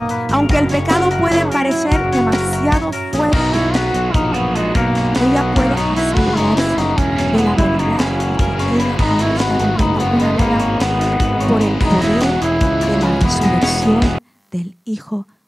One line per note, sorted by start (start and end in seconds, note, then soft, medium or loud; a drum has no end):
0.00 0.95 F#3 medium
0.00 0.32 A#3 medium
0.00 0.47 D#4 medium
0.00 0.91 F#4 medium
0.00 0.95 A#4 medium
0.09 0.29 A#2 medium
0.09 0.31 B4 medium
0.09 closed hi-hat medium
0.29 0.48 G#1 medium
0.29 0.49 G#2 medium
0.29 0.50 A#4 medium
0.29 closed hi-hat medium
0.49 1.27 F#1 medium
0.49 1.90 F#2 medium
0.49 0.71 A#4 medium
0.49 kick loud
0.49 closed hi-hat medium
0.69 1.31 C#4 medium
0.69 0.91 C#5 medium
0.69 snare soft
0.69 closed hi-hat medium
0.90 1.12 E4 medium
0.90 1.30 F#4 loud
0.90 1.10 A#4 medium
0.90 snare loud
0.90 closed hi-hat medium
1.11 1.90 E4 medium
1.11 1.31 A#4 medium
1.11 closed hi-hat medium
1.28 1.50 F#1 loud
1.28 1.50 E4 loud
1.28 1.51 C#5 medium
1.28 closed hi-hat loud
1.33 1.72 C#4 medium
1.33 snare soft
1.49 2.92 F#3 medium
1.49 1.67 C#4 medium
1.49 1.72 A#4 medium
1.49 closed hi-hat medium
1.68 1.86 E4 loud
1.68 closed hi-hat medium
1.72 1.90 C#4 medium
1.72 1.92 G#4 medium
1.87 2.86 F#4 loud
1.92 2.68 F#1 medium
1.92 3.33 F#2 medium
1.92 2.12 A#4 medium
1.92 kick loud
1.92 closed hi-hat loud
2.13 2.72 C#4 medium
2.13 2.32 C#5 medium
2.13 snare soft
2.13 closed hi-hat medium
2.31 2.51 E4 medium
2.31 2.52 A#4 medium
2.31 snare loud
2.31 closed hi-hat loud
2.52 3.31 E4 medium
2.52 2.73 A#4 medium
2.52 closed hi-hat medium
2.72 3.13 C#4 medium
2.72 2.92 C#5 medium
2.72 kick loud
2.72 snare soft
2.72 closed hi-hat loud
2.92 4.34 F#3 medium
2.92 3.13 A#4 medium
2.92 closed hi-hat medium
3.13 3.32 A#1 loud
3.13 3.31 C#4 medium
3.13 3.33 G#4 medium
3.13 snare soft
3.13 closed hi-hat medium
3.32 3.90 B1 medium
3.32 4.32 B2 medium
3.32 4.74 B2 medium
3.32 4.35 F#3 loud
3.32 4.34 B3 medium
3.32 4.33 D#4 loud
3.32 3.54 D#4 loud
3.32 4.32 F#4 loud
3.32 3.55 A#4 medium
3.32 kick loud
3.32 crash loud
3.53 3.74 D#4 medium
3.53 3.74 E4 loud
3.53 3.74 C#5 medium
3.53 snare soft
3.53 closed hi-hat medium
3.73 3.95 D#4 medium
3.73 4.15 F#4 loud
3.73 3.94 B4 medium
3.73 snare loud
3.73 closed hi-hat medium
3.94 4.13 B1 loud
3.94 4.15 D#4 medium
3.94 4.14 F#4 medium
3.94 closed hi-hat medium
4.13 4.71 A#1 medium
4.13 4.35 D#4 loud
4.13 4.25 D#4 medium
4.13 4.34 A#4 medium
4.13 kick loud
4.13 closed hi-hat loud
4.25 4.75 F#4 medium
4.32 5.77 F#3 medium
4.32 4.54 F#3 medium
4.32 4.57 B3 loud
4.32 4.55 B3 medium
4.32 4.53 D#4 medium
4.32 4.56 F#4 medium
4.32 4.55 C#5 medium
4.32 closed hi-hat medium
4.36 4.52 B2 medium
4.53 4.73 B2 medium
4.53 4.75 F#3 medium
4.53 4.74 G#3 medium
4.53 4.76 B3 medium
4.53 4.74 D#4 medium
4.53 4.73 D#4 medium
4.53 4.77 F#4 medium
4.53 4.75 B4 medium
4.53 closed hi-hat medium
4.74 5.13 B1 loud
4.74 5.73 B2 medium
4.74 6.16 B2 medium
4.74 5.75 F#3 loud
4.74 5.12 A#3 loud
4.74 5.76 B3 medium
4.74 5.75 D#4 medium
4.74 5.77 F#4 loud
4.74 4.96 A#4 medium
4.74 kick loud
4.74 closed hi-hat loud
4.95 5.56 F#4 medium
4.95 5.15 C#5 medium
4.95 snare soft
4.95 closed hi-hat medium
5.15 5.54 B1 medium
5.15 5.57 B3 medium
5.15 6.14 A#4 medium
5.15 5.36 B4 medium
5.15 snare loud
5.15 closed hi-hat loud
5.35 5.55 D#4 medium
5.35 5.55 F#4 medium
5.35 closed hi-hat medium
5.55 6.13 B1 medium
5.55 5.76 A#3 loud
5.55 5.67 D#4 medium
5.55 5.76 A#4 medium
5.55 kick loud
5.55 snare soft
5.55 closed hi-hat loud
5.67 6.17 F#4 medium
5.74 5.94 B2 medium
5.74 5.98 F#3 medium
5.74 7.21 F#3 medium
5.74 5.97 B3 medium
5.74 5.95 D#4 loud
5.74 5.95 D#4 medium
5.74 5.95 F#4 medium
5.74 5.97 C#5 medium
5.74 closed hi-hat medium
5.78 snare soft
5.95 6.16 B2 medium
5.95 6.17 F#3 medium
5.95 6.18 B3 medium
5.95 6.15 D#4 medium
5.95 6.14 D#4 medium
5.95 6.17 E4 loud
5.95 6.21 F#4 medium
5.95 6.16 B4 medium
5.95 snare soft
5.95 closed hi-hat medium
6.15 6.73 F#1 medium
6.15 7.16 F#2 medium
6.15 7.58 F#2 medium
6.15 7.16 C#3 medium
6.15 7.16 E3 medium
6.15 7.16 A#3 medium
6.15 6.37 F#4 loud
6.15 6.37 B4 medium
6.15 kick loud
6.15 crash medium
6.19 7.15 E4 loud
6.36 6.58 D#4 loud
6.36 6.98 E4 medium
6.36 6.58 C#5 medium
6.36 closed hi-hat medium
6.57 9.18 B3 medium
6.57 6.78 E4 loud
6.57 6.77 B4 medium
6.57 snare loud
6.57 closed hi-hat medium
6.77 6.96 F#1 loud
6.77 6.99 D#4 loud
6.77 6.98 F#4 medium
6.77 snare soft
6.77 closed hi-hat medium
6.97 7.54 E1 loud
6.97 7.39 C#4 loud
6.97 7.57 E4 medium
6.97 7.19 A#4 medium
6.97 kick loud
6.97 closed hi-hat loud
7.16 7.35 F#2 medium
7.16 7.35 C#3 medium
7.16 7.37 E3 medium
7.16 7.36 A#3 medium
7.16 7.36 E4 medium
7.16 7.39 C#5 medium
7.16 snare soft
7.16 closed hi-hat medium
7.22 9.02 F#3 medium
7.36 7.55 F#2 medium
7.36 7.56 C#3 medium
7.36 7.57 E3 medium
7.36 7.57 A#3 medium
7.36 7.56 B3 medium
7.36 7.57 E4 medium
7.36 7.58 B4 medium
7.36 closed hi-hat medium
7.56 7.96 F#1 medium
7.56 8.55 F#2 medium
7.56 8.78 F#2 medium
7.56 8.56 C#3 medium
7.56 8.57 E3 medium
7.56 8.58 A#3 loud
7.56 7.80 E4 loud
7.56 8.58 E4 loud
7.56 7.80 B4 loud
7.56 kick loud
7.56 closed hi-hat loud
7.78 8.01 D#4 loud
7.78 8.97 E4 medium
7.78 8.00 C#5 medium
7.78 closed hi-hat medium
7.99 8.36 F#1 medium
7.99 8.79 C#4 medium
7.99 9.80 F#4 medium
7.99 8.19 B4 medium
7.99 snare loud
7.99 closed hi-hat loud
8.19 8.40 F#4 medium
8.19 closed hi-hat medium
8.39 8.96 F#1 medium
8.39 8.59 A#4 medium
8.39 kick loud
8.39 closed hi-hat loud
8.56 8.76 F#2 medium
8.56 8.77 C#3 medium
8.56 8.77 E3 medium
8.56 8.77 A#3 medium
8.56 8.77 E4 medium
8.56 8.79 C#5 medium
8.56 closed hi-hat medium
8.60 snare soft
8.78 8.98 F#2 medium
8.78 8.99 C#3 medium
8.78 8.98 E3 medium
8.78 8.98 A#3 medium
8.78 8.97 E4 medium
8.78 8.98 B4 medium
8.78 closed hi-hat medium
8.98 9.56 G#1 medium
8.98 9.98 G#2 medium
8.98 10.37 G#2 medium
8.98 9.99 D#3 loud
8.98 10.00 G#3 medium
8.98 9.99 B3 loud
8.98 9.18 D#4 loud
8.98 9.98 D#4 loud
8.98 9.20 B4 medium
8.98 kick loud
8.98 crash loud
9.19 9.39 B3 medium
9.19 9.41 E4 loud
9.19 9.39 C#5 medium
9.19 closed hi-hat medium
9.39 9.60 B3 medium
9.39 9.80 F#4 loud
9.39 9.59 B4 medium
9.39 snare loud
9.39 closed hi-hat medium
9.59 9.78 G#1 loud
9.59 11.00 B3 medium
9.59 9.79 G#4 medium
9.59 closed hi-hat medium
9.79 10.36 F#1 loud
9.79 10.00 D#4 loud
9.79 10.38 F#4 medium
9.79 9.99 B4 medium
9.79 kick loud
9.79 closed hi-hat loud
9.99 10.17 G#2 medium
9.99 10.18 D#3 medium
9.99 10.20 G#3 medium
9.99 10.65 G#3 medium
9.99 10.19 B3 medium
9.99 10.21 B3 medium
9.99 10.18 D#4 medium
9.99 10.20 C#5 medium
9.99 closed hi-hat medium
10.19 10.37 G#2 medium
10.19 10.38 D#3 medium
10.19 10.40 G#3 medium
10.19 10.39 G#3 medium
10.19 10.40 B3 medium
10.19 10.40 D#4 medium
10.19 10.38 B4 medium
10.19 closed hi-hat medium
10.38 10.77 G#1 medium
10.38 11.37 G#2 medium
10.38 11.79 G#2 medium
10.38 11.38 D#3 medium
10.38 11.40 G#3 medium
10.38 10.82 A#3 loud
10.38 11.41 B3 loud
10.38 11.40 D#4 loud
10.38 10.59 B4 loud
10.38 kick loud
10.38 closed hi-hat medium
10.60 10.79 F#4 medium
10.60 10.80 C#5 medium
10.60 closed hi-hat medium
10.80 11.18 G#1 medium
10.80 11.61 B3 medium
10.80 10.90 F#4 medium
10.80 10.99 B4 medium
10.80 snare loud
10.80 closed hi-hat loud
10.90 11.81 G#4 medium
10.99 11.59 D#4 medium
10.99 11.19 G#4 medium
10.99 snare soft
10.99 closed hi-hat medium
11.19 11.77 G#1 medium
11.19 11.79 F#4 medium
11.19 11.40 B4 medium
11.19 kick loud
11.19 closed hi-hat loud
11.38 11.58 G#2 medium
11.38 11.59 D#3 medium
11.38 11.61 G#3 medium
11.38 12.81 G#3 medium
11.38 11.60 B3 medium
11.38 11.61 C#5 medium
11.38 closed hi-hat medium
11.42 11.58 D#4 medium
11.59 11.81 G#2 medium
11.59 11.78 D#3 medium
11.59 11.80 G#3 medium
11.59 11.81 B3 medium
11.59 11.79 D#4 medium
11.59 11.78 D#4 medium
11.59 11.80 B4 medium
11.59 closed hi-hat medium
11.79 12.38 E1 loud
11.79 12.83 E3 medium
11.79 13.21 E3 medium
11.79 12.82 G#3 medium
11.79 12.81 B3 loud
11.79 12.00 D#4 loud
11.79 12.79 E4 loud
11.79 12.01 B4 medium
11.79 kick loud
11.79 crash loud
12.01 12.21 C#4 medium
12.01 12.20 E4 loud
12.01 12.22 D#5 medium
12.01 snare soft
12.01 closed hi-hat medium
12.21 12.32 B3 medium
12.21 12.40 F#4 medium
12.21 12.42 C#5 medium
12.21 snare loud
12.21 closed hi-hat loud
12.32 12.41 C#4 medium
12.42 12.60 E1 loud
12.42 12.61 C#4 medium
12.42 13.05 E4 loud
12.42 12.62 G#4 medium
12.42 closed hi-hat medium
12.61 13.18 C#2 medium
12.61 13.02 C#4 medium
12.61 12.83 B4 medium
12.61 kick loud
12.61 closed hi-hat loud
12.80 12.99 E3 medium
12.80 14.19 G#3 medium
12.80 13.01 G#3 medium
12.80 13.02 B3 medium
12.80 13.03 E4 medium
12.80 13.02 C#5 medium
12.80 closed hi-hat medium
13.00 13.20 E3 medium
13.00 13.22 G#3 medium
13.00 13.23 B3 medium
13.00 13.20 C#4 medium
13.00 13.24 E4 medium
13.00 13.21 B4 medium
13.00 closed hi-hat medium
13.04 13.23 C#4 medium
13.21 13.60 E1 medium
13.21 14.19 E3 medium
13.21 14.19 G#3 medium
13.21 14.19 B3 medium
13.21 14.19 E4 loud
13.21 13.43 B4 medium
13.21 kick loud
13.21 closed hi-hat medium
13.41 14.02 G#4 medium
13.41 13.63 D#5 medium
13.41 snare soft
13.41 closed hi-hat medium
13.62 14.00 E1 medium
13.62 14.19 B4 medium
13.62 13.83 C#5 medium
13.62 snare loud
13.62 closed hi-hat medium
13.82 14.19 C#4 medium
13.82 14.03 G#4 medium
13.82 closed hi-hat medium
14.02 14.19 E1 medium
14.02 14.19 G#4 medium
14.02 14.19 B4 medium
14.02 kick loud
14.02 snare medium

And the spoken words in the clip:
Aunque el pecado puede parecer demasiado fuerte, ella puede asegurarse de la verdad y que ella ahora está viviendo una vida por el poder de la resurrección del Hijo